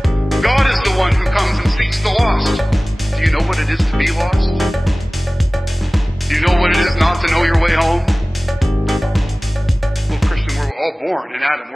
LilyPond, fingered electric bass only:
\new Staff \with { instrumentName = "Fingered electric bass" } { \clef bass \time 4/4 \key aes \major \tempo 4 = 112 aes,,8 r16 aes,,8 r16 aes,,8 r16 aes,,8 r8 aes,,8 r16 | aes,,8 r16 aes,,8 r16 aes,,8 r16 aes,,8 r8 aes,,8 r16 | f,,8 r16 f,,8 r16 f,,8 r16 f,,8 r8 f,,8 r16 | f,,8 r16 f,,8 r16 f,,8 r16 f,,8 r8 f,,8 r16 |
aes,,8 r16 aes,,8 r16 aes,,8 r16 aes,,8 r8 aes,,8 r16 | }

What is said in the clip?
God is the one who comes and seeks the lost. Do you know what it is to be lost? Do you know what it is not to know your way home? Well, Christian, we're all born in Adam.